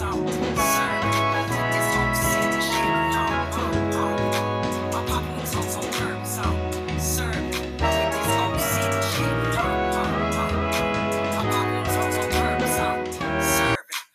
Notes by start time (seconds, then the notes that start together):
Already playing: D#3 F#3 G#3 F#4
0.11 D#2 G#2 F#3 B3 D#4, hi-hat pedal
0.26 snare
0.41 snare
0.56 C#2 C#3 E3 G#3 B3 C#4 E4 B4 E5 G#5 C#6, kick, crash
0.71 B1
0.86 G#1 E3 G#3 B3 G#4 C#5 E5 B5
1.01 G#1 C#3 E3 G#3 B3 C#4 E4 B4 E5 G#5 C#6, kick, hi-hat pedal, ride
1.31 B2 E3 G#3 E4 B4 C#5 G#5, snare, ride
1.46 A#1 C#3 E3 G#3 B3 E4 G#4 C#5 E5 B5, kick, ride
1.92 B1 C#3 G#3 B3 E4, kick, hi-hat pedal, ride
2.22 E3 G#3 B3 G#4 C#5 E5 B5, kick, crash
2.37 C#2 C#3 G#3 B3 E4
2.67 B2 A#3 E4 G#4 C#5 E5 A#5
2.82 D#2 C#3 G#3 B3 E4, kick, hi-hat pedal, ride
3.12 ride
3.27 E2 B2 C#3 E3 G#3 B3 E4 B4 C#5 G#5, kick, ride
3.57 B2 E3 G#3 E4 B4 C#5 G#5, snare
3.72 F#2 C#3 G#3 B3 E4, kick, hi-hat pedal, ride
4.17 G#2 F#3 B3 D#4 F#4, kick, ride
4.62 F#2 G#2 F#3 B3 D#4, kick, hi-hat pedal, ride
4.92 ride
5.07 D#2 G#2 F#3 B3 D#4, kick, ride
5.37 snare
5.52 F#2 G#2 F#3 B3 D#4, kick, hi-hat pedal, ride
5.82 muted upright bass stroke, snare, ride
5.98 G#2 F#3 B3 D#4, kick, ride
6.43 E2 G#2 F#3 B3 D#4, kick, hi-hat pedal, ride
6.72 ride
6.88 D#2 G#2 F#3 B3 D#4, kick, ride
7.33 C#2 G#2 F#3 B3 D#4, kick, hi-hat pedal, ride
7.63 ride
7.79 D#2 C#3 D#3 E3 G3 A#3 C#4 E4 G4 C#5 E5 A#5, kick, ride
8.10 G#3 E4 A#4 C#5 G#5
8.24 G#1 C#3 D#3 G3 A#3 C#4 E4 G4 C#5 E5 A#5, kick, hi-hat pedal, ride
8.47 D#5
8.54 A#3 C#4 E4 A#4 E5, muted upright bass stroke, kick, crash
8.58 C#4 G4
8.68 G1 D#3 G3 C#4
8.73 E4
9.11 A#1 D#3 D5, kick, hi-hat pedal, ride
9.16 G3 A#3 C#4 D#4 E4 G4 A#4 D#5
9.44 ride
9.56 C#2 C#3 G#3 B3 F5, kick, ride
9.61 G#3 B3 E4 F#4 B4 C#5 F#5
10.04 D#2 C#3 G#3 B3 C#4 E4 G#4 B4 E5, kick, hi-hat pedal, ride
10.08 G#3 B3
10.49 E2 C#3 G#3 B3 C#4 E4 G#4 B4 E5, kick, ride
10.53 E4
10.79 kick
10.94 F#2 C#3 G#3 B3 E4, kick, hi-hat pedal, ride
11.24 snare, ride
11.39 G#2 F#3 G#3 B3 D#4 F#4 G#4 D#5, kick, ride
11.82 F#2 G#2 F#3 E5, kick, hi-hat pedal, ride
11.86 B3 D#4 F#4 G#4 B4 F#5
12.15 ride
12.30 D#2 G#2 F#3 B3 D#4 F#4 G#4 B4 F#5, kick, ride
12.59 B3 D#4 F#4 G#4 B4 F#5, snare, ride
12.75 E2 G#2 F#3 B3 D#4, hi-hat pedal
13.05 ride
13.20 D#2 D#3 G3 A#3 C#4 E4 G4 A#4 C#5 G5, kick, ride
13.24 E4
13.50 kick
13.65 A#1 D#3 G3 C#4 E4, kick, hi-hat pedal, ride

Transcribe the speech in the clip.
I'm serving with this whole city shit. Huh, huh, huh. I'm popping those hoes on purpose. I'm serving with this whole city shit. Huh, huh, huh. I'm popping those hoes on purpose. I'm serving